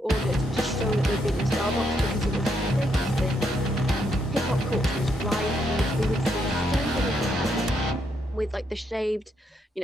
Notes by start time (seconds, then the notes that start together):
0.10 C1 C2, kick, open hi-hat
0.22 C1 C2
0.32 C1 C2, kick
0.57 F1 F2, snare, open hi-hat
0.68 C1 C2
0.80 C1 C2
0.92 C1 C2
1.04 C1 C2, kick, open hi-hat
1.16 C1 C2
1.28 kick
1.39 C1 C2
1.51 D#1 D#2, snare, open hi-hat
1.98 C1 C2, kick, open hi-hat
2.10 C1 C2
2.21 C1 C2, kick
2.33 C1 C2
2.45 G#1 G#2, snare, open hi-hat
2.70 C1 C2
2.82 C1 C2
2.94 F1 F2, kick, open hi-hat
3.05 C1 C2
3.18 C1 C2, kick
3.29 C1 C2
3.41 C1 C2, snare, open hi-hat
3.53 C1 C2
3.66 C1 C2
3.77 C1 C2
3.88 C1 C2, kick, open hi-hat
4.01 C1 C2
4.12 C1 C2, kick
4.36 F1 F2, snare, open hi-hat
4.49 C1 C2
4.61 C1 C2
4.73 C1 C2
4.84 C1 C2, kick, open hi-hat
4.97 C1 C2
5.08 kick
5.20 C1 C2
5.31 D#1 D#2, snare, open hi-hat
5.79 C1 C2, kick, open hi-hat
5.90 C1 C2
6.03 C1 C2, kick
6.14 C1 C2
6.25 G#1 G#2, snare, open hi-hat
6.49 F1 F2
6.73 C1 C2, kick, open hi-hat
6.85 D#1 D#2
6.97 C1 C2, kick
7.10 D1 D2
7.21 C1 C2, snare
7.33 F1 F2
7.44 A#1 A#2, snare
7.57 snare
7.68 C1 C2 G2 C3 G3 D#4, kick, floor tom, ride bell